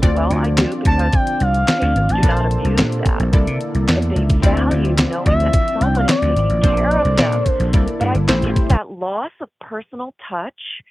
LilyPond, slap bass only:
\new Staff \with { instrumentName = "Slap bass" } { \clef bass \time 4/4 \key d \minor \tempo 4 = 109 d,8 d,8. r16 d,8 r8 c,8 r16 d,16 gis,,16 a,,16 | bes,,8. c,16 bes,8 r16 bes,,16 c,16 c16 r16 c,16 e,8 cis,8 | d,8 d,8. r16 d,8 r8 c,8 r16 d,16 gis,,16 a,,16 | bes,,8. c,16 bes,8 r16 bes,,16 c,16 r16 g,16 g,,16 a,,16 a,,16 r16 c,16 | }